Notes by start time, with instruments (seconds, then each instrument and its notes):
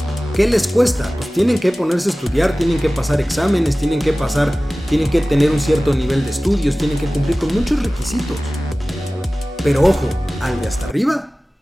Already playing: analog synth pad B3 F#4 D5 F#5
0.00 detuned saw bass D2
0.08 snare
0.17 closed hi-hat, ride
0.34 wobble bass F#2, kick, closed hi-hat
0.52 snare, closed hi-hat, ride
0.69 closed hi-hat, ride
0.87 detuned saw bass D2, kick, closed hi-hat, ride
0.95 snare
1.04 snare, closed hi-hat, ride
1.22 snare, closed hi-hat, ride
1.39 wobble bass F#2, closed hi-hat, ride
1.48 snare
1.57 closed hi-hat, ride
1.65 snare
1.74 closed hi-hat, ride
1.91 closed hi-hat, ride
2.09 snare, closed hi-hat, ride
2.18 snare
2.26 detuned saw bass F#1, analog synth pad A3 G#4 C#5 F#5, kick, closed hi-hat, ride
2.35 snare
2.44 closed hi-hat, ride
2.61 snare, closed hi-hat, ride
2.70 snare
2.79 detuned saw bass A1, closed hi-hat, ride
2.87 snare
2.96 closed hi-hat, ride
3.13 wobble bass C#2, kick, closed hi-hat, ride
3.22 snare
3.31 snare, closed hi-hat, ride
3.48 closed hi-hat, ride
3.66 kick, closed hi-hat, ride
3.75 snare
3.83 closed hi-hat, ride
4.01 wobble bass G#1, snare, closed hi-hat, ride
4.18 closed hi-hat, ride
4.27 snare
4.36 closed hi-hat, ride
4.44 snare
4.53 wobble bass C#2, kick, closed hi-hat, ride
4.70 snare, closed hi-hat, ride
4.79 kick
4.88 snare, closed hi-hat, ride
5.05 detuned saw bass F#1, kick, closed hi-hat, ride
5.14 snare
5.23 closed hi-hat, ride
5.40 snare, closed hi-hat, ride
5.49 snare
5.58 detuned saw bass A1, closed hi-hat, ride
5.66 snare
5.75 closed hi-hat, ride
5.93 wobble bass C#2, kick, closed hi-hat, ride
6.01 snare
6.10 snare, closed hi-hat, ride
6.27 closed hi-hat, ride
6.45 wobble bass F#1, kick, closed hi-hat, ride
6.54 snare
6.62 closed hi-hat, ride
6.80 detuned saw bass F#1, snare, closed hi-hat, ride
6.97 closed hi-hat, ride
7.06 snare
7.15 closed hi-hat, ride
7.23 snare
7.32 kick, snare, closed hi-hat, ride
7.41 snare, ride
7.50 snare, closed hi-hat, ride
7.58 kick
7.67 wobble bass F#1, closed hi-hat, open hi-hat
7.84 detuned saw bass B1, analog synth pad B3 F#4 D5 F#5, kick, closed hi-hat, ride
7.93 snare
8.02 closed hi-hat, ride
8.19 snare, closed hi-hat, ride
8.28 snare
8.37 detuned saw bass D2, closed hi-hat, ride
8.46 snare
8.54 closed hi-hat, ride
8.72 wobble bass F#2, kick, closed hi-hat, ride
8.80 snare
8.89 snare, closed hi-hat, ride
9.07 closed hi-hat, ride
9.24 kick, closed hi-hat, ride
9.33 snare
9.41 closed hi-hat, ride
9.59 wobble bass C#2, snare, closed hi-hat, ride
9.76 closed hi-hat, ride
9.85 snare
9.94 closed hi-hat, ride
10.02 snare
10.11 wobble bass F#2, kick, closed hi-hat, ride
10.29 snare, closed hi-hat, ride
10.37 kick
10.46 snare, closed hi-hat, ride
10.63 detuned saw bass B1, kick, closed hi-hat, ride
10.72 snare
10.81 closed hi-hat, ride